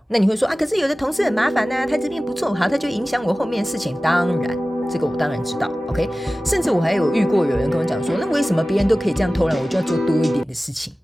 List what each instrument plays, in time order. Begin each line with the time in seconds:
0.12 string section E3 G3 B3 G4, synth texture B4
0.49 synth bell E4
1.16 vibraphone B3
1.21 synth bell E4, vibraphone G4
1.26 vibraphone B4
1.94 synth bell B4
2.66 synth bell D#4
3.38 synth bell E4
4.06 vibraphone B3
4.11 synth bell E4, vibraphone G4
4.16 vibraphone B4
4.83 synth bell B4
5.55 synth bell D#4
5.91 kick, closed hi-hat
6.27 synth bell E4, kick, closed hi-hat
6.46 kick
6.64 snare, closed hi-hat
6.84 snare
6.94 vibraphone B3
6.99 synth bell E4, vibraphone G4, closed hi-hat
7.04 vibraphone B4
7.18 closed hi-hat
7.35 closed hi-hat
7.55 kick
7.71 synth bell B4, closed hi-hat
8.06 snare, closed hi-hat
8.43 synth bell D#4, closed hi-hat
8.79 kick, closed hi-hat
9.16 synth bell E4, kick, closed hi-hat
9.35 kick
9.51 snare, closed hi-hat
9.71 snare
9.83 vibraphone B3 E4
9.87 synth bell E4, vibraphone G4, closed hi-hat
9.93 vibraphone B4
10.24 closed hi-hat